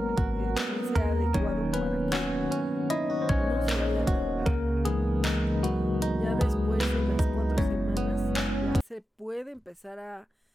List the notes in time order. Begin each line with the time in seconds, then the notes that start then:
Already playing: G#1 F#3 G#3 A#3 B3 C#4 F#4 A#4 B4 C#5
0.17 G#1 F#4, kick, closed hi-hat
0.56 B3, clap, closed hi-hat
0.95 D#2 A#3 A#4, kick, closed hi-hat
1.34 D#1 D#3 F#3 A#3 C#4 C#5, kick, closed hi-hat
1.73 B3 C#4 B4, closed hi-hat
2.12 C#4 F#4 C#5, clap, closed hi-hat
2.51 C#4, closed hi-hat
2.90 D#4 E4 D#5, closed hi-hat
3.10 F#4
3.22 C5
3.29 A#1 C#4 C#5, kick, closed hi-hat
3.68 A#3, clap, closed hi-hat
4.07 D#1 F#4, kick, closed hi-hat
4.46 C#2 C#3 A#3 A#4, kick, closed hi-hat
4.85 E3 G#3 B3 D#4 G#4, closed hi-hat
5.24 D#4, clap, closed hi-hat
5.63 F#3 B3 F#4, closed hi-hat
6.02 D#4, closed hi-hat
6.41 C#2 G#3 B3 G#4, kick, closed hi-hat
6.80 E3 B3 B4, clap, closed hi-hat
7.19 C#2 D#4, kick, closed hi-hat
7.58 F#1 F#2 G#3 B3 C#4 E4 C#5, kick, closed hi-hat, swell
7.97 B3, closed hi-hat
8.35 C#4, clap, closed hi-hat
8.75 F#1 G#3 B3 E4, kick, closed hi-hat